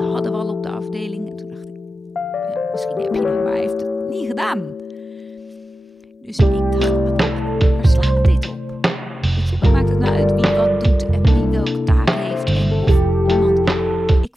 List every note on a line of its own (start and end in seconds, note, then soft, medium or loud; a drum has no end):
0.00 3.08 F3 medium
0.00 3.09 E4 medium
0.00 1.89 G4 medium
0.00 1.90 A4 medium
0.00 0.11 E5 medium
2.16 2.32 F5 medium
2.34 2.56 D5 medium
2.57 2.73 C5 medium
2.74 2.96 A4 soft
2.97 3.15 G4 medium
3.11 6.33 A3 medium
3.11 6.34 E4 medium
3.16 6.35 G4 medium
3.16 3.24 B4 medium
3.25 6.40 C#5 medium
6.38 7.80 C2 loud
6.38 6.66 C3 medium
6.38 6.67 A3 medium
6.38 6.68 E4 medium
6.38 7.17 G4 loud
6.38 6.68 D5 medium
6.38 kick loud
6.38 closed hi-hat medium
6.80 7.85 C3 medium
6.80 7.86 A3 medium
6.80 7.87 E4 medium
6.80 7.87 D5 medium
6.80 closed hi-hat medium
7.19 7.81 A4 loud
7.19 snare loud
7.19 clap medium
7.19 closed hi-hat medium
7.61 kick medium
7.61 snare soft
7.61 closed hi-hat medium
7.84 7.99 A1 medium
7.84 8.79 C5 medium
7.84 kick loud
8.02 8.35 C2 medium
8.02 closed hi-hat medium
8.25 kick loud
8.43 closed hi-hat medium
8.84 snare loud
8.84 clap medium
8.84 closed hi-hat medium
9.23 9.56 F1 loud
9.23 open hi-hat medium
9.62 11.04 G1 loud
9.62 9.91 G3 medium
9.62 9.91 F4 medium
9.62 9.92 A4 medium
9.62 9.93 A#4 medium
9.62 kick loud
9.62 closed hi-hat medium
10.04 11.09 G3 medium
10.04 11.10 F4 medium
10.04 11.10 A4 medium
10.04 11.11 A#4 medium
10.04 11.45 D5 loud
10.04 closed hi-hat medium
10.44 snare loud
10.44 clap medium
10.44 closed hi-hat medium
10.85 kick medium
10.85 closed hi-hat medium
11.09 11.23 F1 loud
11.24 11.59 C2 loud
11.24 12.56 C3 medium
11.24 12.56 A#3 medium
11.24 12.57 D4 medium
11.24 11.34 D#4 medium
11.24 12.08 A4 loud
11.24 kick loud
11.24 closed hi-hat medium
11.34 12.60 E4 medium
11.67 closed hi-hat medium
11.89 kick medium
12.07 12.29 E5 medium
12.07 snare loud
12.07 clap medium
12.07 closed hi-hat medium
12.31 12.69 C5 medium
12.47 12.81 G1 medium
12.47 open hi-hat soft
12.71 12.90 A4 medium
12.87 14.26 F1 loud
12.87 13.15 F3 medium
12.87 13.16 E4 medium
12.87 13.72 G4 loud
12.87 13.17 G4 medium
12.87 kick loud
12.87 closed hi-hat medium
12.91 13.17 A4 medium
13.28 14.26 F3 medium
13.28 14.26 E4 medium
13.28 14.26 G4 medium
13.28 14.26 A4 medium
13.28 closed hi-hat medium
13.67 14.26 A4 medium
13.67 snare loud
13.67 clap medium
13.67 closed hi-hat medium
14.09 kick loud
14.09 snare soft
14.09 closed hi-hat medium